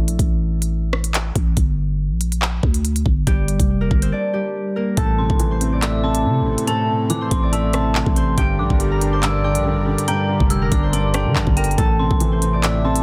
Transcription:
Already playing: A3 C4 D4 E4 A4 C5 D5 E5
0.08 A#1, closed hi-hat
0.19 A1, kick, closed hi-hat
0.62 closed hi-hat
0.93 cross-stick
1.04 closed hi-hat
1.14 clap, closed hi-hat
1.35 A1, kick, closed hi-hat
1.57 G1, kick, closed hi-hat
2.11 A#1
2.21 closed hi-hat
2.32 closed hi-hat
2.42 clap
2.63 D2, kick
2.74 closed hi-hat
2.85 closed hi-hat
2.96 closed hi-hat
3.06 G1, kick
3.27 G1 G3 G4, kick, closed hi-hat
3.48 closed hi-hat
3.60 F1, kick, closed hi-hat
3.81 A#3 A#4
3.91 G1, kick
4.02 C4 C5, closed hi-hat
4.12 D4 D5
4.33 G3 G4
4.76 A#3 A#4
4.97 A1 A2 C4 E4 A4 A5, kick, closed hi-hat
5.18 C3 C6
5.30 A1, kick
5.40 E3, closed hi-hat
5.51 C5 C6
5.61 C4, closed hi-hat
5.72 D5 D6
5.82 A2 E5 D6 E6, clap, closed hi-hat
6.03 C3 A4 A5 C6
6.15 closed hi-hat
6.25 C3
6.41 A1
6.46 C3
6.58 closed hi-hat
6.67 A2 A4 A5, closed hi-hat
6.89 C3
7.10 E3 D6, closed hi-hat
7.21 C5 C6
7.31 A1 C4 C6, kick, closed hi-hat
7.43 D5 D6
7.52 A2 E5 A5 E6, closed hi-hat
7.73 C3 A4 A5 C6, cross-stick, closed hi-hat
7.95 C3, clap
8.06 A1, kick
8.16 C3 C5 C6, closed hi-hat
8.38 G1 G2 G3 G4 A#4 D5 G5, kick, closed hi-hat
8.59 A#1 D3 D6
8.70 G1, kick
8.80 G3, closed hi-hat
8.91 A#4 A#5
9.01 D4, closed hi-hat
9.13 C5 C6
9.23 G2 D5 D6 E6, clap, closed hi-hat
9.44 D3 G4 G5 D6
9.55 A#1, closed hi-hat
9.65 D3
9.77 G1
9.87 D3
9.98 closed hi-hat
10.08 G2 G4 G5 A#5, closed hi-hat
10.29 D3
10.40 F1, kick
10.50 G3 E6, closed hi-hat
10.62 A#4 A#5
10.72 G1 D4 D6, kick, closed hi-hat
10.83 C5 C6
10.93 G2 D5 A#5 D6, closed hi-hat
11.14 D3 G4 G5 A5, cross-stick, closed hi-hat
11.25 D3
11.36 G1 D3, clap
11.47 G1, kick
11.57 D3 A#4 G5 A#5, closed hi-hat
11.64 closed hi-hat
11.71 closed hi-hat
11.78 A1 A2 C4 E4 A4 A5, kick, closed hi-hat
11.99 C3 C6
12.11 A1, kick
12.20 E3, closed hi-hat
12.32 C5 C6
12.42 C4, closed hi-hat
12.53 D5 D6
12.63 A2 E5 D6 E6, clap, closed hi-hat
12.84 C3 A4 A5 C6
12.96 closed hi-hat

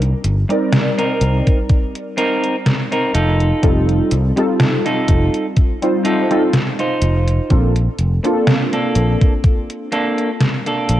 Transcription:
Already playing: C2
0.02 closed hi-hat
0.24 G1, closed hi-hat
0.49 G3 C4 D#4 A#4 D5, muted clean electric guitar stroke, closed hi-hat
0.72 muted clean electric guitar stroke, snare, closed hi-hat
0.98 C4 D#4 A#4, closed hi-hat
1.21 C2, closed hi-hat
1.47 kick, closed hi-hat
1.69 kick, closed hi-hat
1.95 closed hi-hat
2.17 C4 D#4 A#4, closed hi-hat
2.44 closed hi-hat
2.66 snare, closed hi-hat
2.92 C4 D#4 A#4, closed hi-hat
3.14 F1 D#4 F4 A4, closed hi-hat
3.40 closed hi-hat
3.62 F1 G3 C4 D#4 F4 A4, kick, closed hi-hat
3.89 closed hi-hat
4.11 C2, closed hi-hat
4.36 G3 C4 D#4 F4 A4, muted clean electric guitar stroke, closed hi-hat
4.60 muted clean electric guitar stroke, snare, closed hi-hat
4.85 D#4 F4 A4, closed hi-hat
5.08 F1, kick, closed hi-hat
5.34 closed hi-hat
5.57 kick, closed hi-hat
5.82 G3 C4 D#4 F4 C5, closed hi-hat
6.05 D#4 F4 A4, closed hi-hat
6.30 G3 C4 D#4 F4 A4, closed hi-hat
6.53 snare, closed hi-hat
6.79 D#4 F4 C5, closed hi-hat
7.02 F1, closed hi-hat
7.28 closed hi-hat
7.50 A#1 A#3 C4 D4 F4 A4, kick, closed hi-hat
7.76 closed hi-hat
7.99 F1, closed hi-hat
8.23 A#3 C4 D4 F4 A4, muted clean electric guitar stroke, closed hi-hat
8.47 muted clean electric guitar stroke, snare, closed hi-hat
8.73 A#3 D4 A4, closed hi-hat
8.95 A#1, closed hi-hat
9.21 kick, closed hi-hat
9.44 kick, closed hi-hat
9.70 closed hi-hat
9.92 A#3 D4 A4, closed hi-hat
10.18 closed hi-hat
10.40 snare, closed hi-hat
10.66 A#3 D4 A4, closed hi-hat
10.89 A#1, closed hi-hat

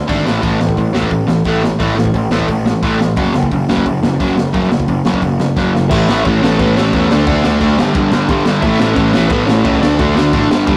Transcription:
0.07 G#1 D3 A3 D4, kick, open hi-hat
0.25 A1 A2 E3 A3, snare
0.42 A1 A2 E3 A3, kick, open hi-hat
0.60 A1 A2 E3, snare
0.69 kick
0.77 A1 A2 E3, kick, open hi-hat
0.93 A1 A2 E3 A3, snare
1.03 kick
1.11 A1 A2 E3, kick, open hi-hat
1.27 A1 A2 E3, snare
1.44 A1 A2 E3 A3, kick, open hi-hat
1.63 A2 E3, snare
1.79 A1 A2 E3 A3, kick, open hi-hat
1.95 A1 A2 E3, snare
2.05 kick
2.13 A1 A2 E3, kick, open hi-hat
2.31 A1 A2 E3 A3, snare
2.40 kick
2.48 A1 A2 E3, kick, open hi-hat
2.65 A2 E3, snare
2.82 A1 A2 E3 A3, kick, open hi-hat
2.99 A2 E3, snare
3.16 F#1 F#2 C#3 F#3, kick, open hi-hat
3.34 F#1 F#2 C#3, snare
3.43 kick
3.51 F#1 F#2 C#3, kick, open hi-hat
3.69 F#1 F#2 C#3 F#3, snare
3.77 kick
3.85 F#1 F#2 C#3, kick, open hi-hat
4.02 F#1 F#2 C#3, snare
4.20 F#1 F#2 C#3 F#3, kick, open hi-hat
4.37 F#2 C#3, snare
4.53 F#1 F#2 C#3 F#3, kick, open hi-hat
4.70 F#1 F#2 C#3, snare
4.80 kick
4.88 F#1 F#2 C#3, kick, open hi-hat
5.05 F#1 F#2 C#3 F#3, snare
5.14 kick
5.22 F#1 F#2 C#3, kick, open hi-hat
5.40 F#2 C#3, snare
5.56 F#1 F#2 C#3 F#3, kick, snare
5.75 F#2 C#3, snare
5.90 A1 A2 E3 A3 E4 E5, kick, crash
6.08 A1 A2 E3 A3, snare
6.25 A1 A2 E3 A3 C#4 C#5, kick, crash
6.42 A1 A2 E3 A3, snare
6.58 A1 A2 E3 A3 B3 B4, kick, crash
6.76 A1 A2 E3 A3 C#4 C#5, snare
6.92 E2 A2 E3 A3, kick, crash
7.11 D2 D3 A3 D4 D5, snare
7.26 D2 D3 A3 D4 F#4 F#5, kick, crash
7.44 D2 D3 A3 D4, snare
7.60 D2 D3 A3 D4, kick, crash
7.77 G1 G2 D3 G3, snare
7.94 G1 G2 D3 G3, kick, crash
8.12 G1 G2 D3 G3, snare
8.28 G1 G2 D3 G3, kick, crash
8.46 G1 G2 D3 G3, snare
8.62 A1 A2 E3 A3 E4 E5, kick, crash
8.79 A1 A2 E3 A3, snare
8.95 A1 A2 E3 A3 C#4 C#5, kick, crash
9.13 A1 A2 E3 A3, snare
9.28 A1 A2 B3 B4, kick, crash
9.32 E3 A3
9.46 A1 A2 E3 A3 C#4 C#5, snare
9.65 C#2 A2 E3 A3, kick, crash
9.80 D2 D3 A3 D4 D5, snare
9.97 D2 D3 A3 D4 F#4 F#5, kick, crash
10.15 D2 D3 A3 D4, snare
10.33 A1 D3 A3 D4, kick, crash
10.50 G1 G2 D3 G3, snare
10.67 G1 G2 D3 G3, kick, crash

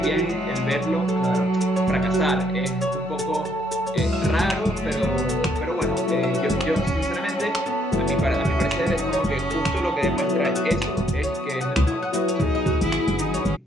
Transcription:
Already playing: F#1 E3 F#3 E4 F#4 C#5 F#5 A5 E6
0.03 F#4, shaker
0.19 shaker
0.29 G#3, shaker
0.56 shaker
0.71 C#5, shaker
0.82 F#3, shaker
1.08 A4, shaker
1.24 shaker
1.35 A4, shaker
1.61 A4, shaker
1.76 C#5, shaker
1.87 F#1, shaker
2.02 E5
2.14 F#4, shaker
2.29 shaker
2.40 shaker
2.66 shaker
2.81 C#5, shaker
2.92 shaker
3.19 A4, shaker
3.34 shaker
3.45 A4, shaker
3.71 A4, shaker
3.87 C#5, shaker
3.95 F#3 G#3 E4 C#5 F#5 A5 E6, kick, crash, shaker
3.99 F#4
4.13 E5
4.24 F#4, kick, shaker
4.39 F#1, open hi-hat, shaker
4.50 finger snap, shaker
4.65 E1, open hi-hat
4.76 F#1 A3, shaker
4.92 C#5, open hi-hat, shaker
5.03 F#1 B3, shaker
5.18 open hi-hat
5.29 A4, shaker
5.44 finger snap, kick, open hi-hat, shaker
5.55 A4, shaker
5.81 F#1 F#3 C#4 E4 A4, shaker
5.97 C#5, open hi-hat, shaker
6.06 F#3 E4, shaker
6.10 B4
6.23 E5
6.34 F#4, shaker
6.50 F#1, open hi-hat, shaker
6.61 finger snap, shaker
6.76 E1, open hi-hat
6.87 F#1, kick, shaker
7.02 C#5, open hi-hat, shaker
7.14 shaker
7.29 open hi-hat
7.40 A4, shaker
7.55 finger snap, open hi-hat, shaker
7.66 B3 A4, shaker
7.91 F#1 F#3 E4 A4 B4, shaker
8.08 C#5, open hi-hat, shaker
8.17 F#3 C#4 E4 A4 D#6, kick, shaker
8.34 E5
8.45 F#4, kick, shaker
8.60 F#1, open hi-hat, shaker
8.71 finger snap, shaker
8.87 E1, open hi-hat
8.98 F#1 D#4, shaker
9.13 C#5, open hi-hat, shaker
9.24 F#1 C#4, shaker
9.39 open hi-hat
9.50 A4, shaker
9.65 finger snap, kick, open hi-hat, shaker
9.77 A4, shaker
10.02 F#1 F#3 B3 E4 A4, shaker
10.18 C#5, open hi-hat, shaker
10.27 F#3 E4 B4, shaker
10.45 E5
10.56 F#4, shaker
10.71 F#1, open hi-hat, shaker
10.82 finger snap, shaker
10.97 E1, open hi-hat
11.08 F#1, kick, shaker
11.23 C#5, open hi-hat, shaker
11.35 shaker
11.50 open hi-hat
11.61 F#5, shaker
11.76 C#2 B4, finger snap, open hi-hat, shaker
11.87 E4, shaker
12.02 F#5
12.12 F#3 E4 F#4 B4, shaker
12.28 C#5, open hi-hat, shaker
12.34 F#3 E4
12.39 B3 D#4 G#4 B4 F#5 G#5, kick, shaker
12.55 D#5
12.66 F#4, kick, shaker
12.81 G#1 E4, open hi-hat, shaker
12.92 finger snap, shaker
13.08 F#1, open hi-hat
13.19 G#1 D#4, shaker
13.34 C#5, open hi-hat, shaker
13.45 G#1 C#4, shaker

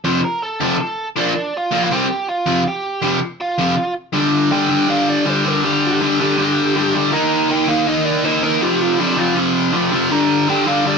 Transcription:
0.04 F2 C3 F3 C5 C6
0.24 A#4 A#5
0.42 A4 A5
0.60 F2 C3 F3
0.81 A4 A5
1.16 A#2 F3 A#3 D4 D5
1.57 F4 F5
1.72 A#2 F3 A#3
1.84 F5
1.91 C3 G3 C4 G4 G5
2.29 F4 F5
2.46 F2 C3 F3
2.67 G4 G5
3.02 F2 C3 F3
3.41 F4 F5
3.58 F2 C3 F3
4.13 G2 D3 G3
4.51 G2 D3 G3 G5
4.69 G2 D3 G3
4.88 G2 D3 G3 F5
5.10 D5
5.25 G2 D3 G3 C5
5.44 G2 D3 G3 A#4
5.64 G2 D3 G3 G4
5.86 G4
6.01 G2 D3 G3
6.20 G2 D3 G3
6.38 G2 D3 G3
6.76 G2 D3 G3
6.94 G2 D3 G3
7.12 D#3 A#3 D#4 A#5
7.49 D#3 A#3 D#4 G5
7.67 D#3 A#3 D#4 F5
7.86 D#3 A#3 D#4 D#5
8.05 D5
8.24 D#3 A#3 D#4 C5
8.42 D#3 A#3 D#4 A#4
8.62 F2 C3 F3 G4
8.81 F4
8.99 F2 C3 F3 D4
9.17 F2 C3 F3 F4
9.35 F2 C3 F3
9.72 F2 C3 F3
9.91 F2 C3 F3
10.10 G2 D3 G3 A#5
10.48 G2 D3 G3 G5
10.66 G2 D3 G3 F5
10.85 G2 D3 G3 D5

